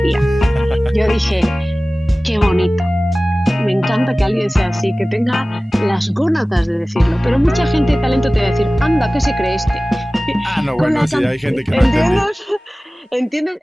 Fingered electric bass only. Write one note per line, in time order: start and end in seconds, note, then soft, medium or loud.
0.00 0.40 C2 medium
0.43 1.39 C#2 medium
1.43 2.40 D#2 medium
2.42 3.43 F2 medium
3.47 4.53 C3 medium
4.56 5.69 A2 medium
5.73 6.96 G#2 medium
7.00 11.66 A#1 medium
11.81 12.18 A#1 medium